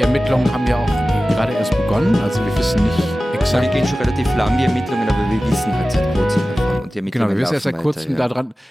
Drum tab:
CC |--------|--------|--------|-------x|
HH |xxxxxxxo|xxxxxxxo|xxxxxxxo|xxxxxxx-|
SD |-oo---o-|--o---o-|-oo---o-|--o---o-|
BD |o--ooo--|o---oo--|o--ooo--|o---oo-o|

CC |--------|
HH |--------|
SD |--------|
BD |--------|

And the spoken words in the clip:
Ermittlungen haben ja auch äh, gerade erst begonnen. Also wir wissen nicht exakt. die gehen schon relativ lang, die Ermittlungen, aber wir wissen halt seit kurzem davon. Und die Genau, Ermittlungen wir wissen erst seit kurzem ja. daran,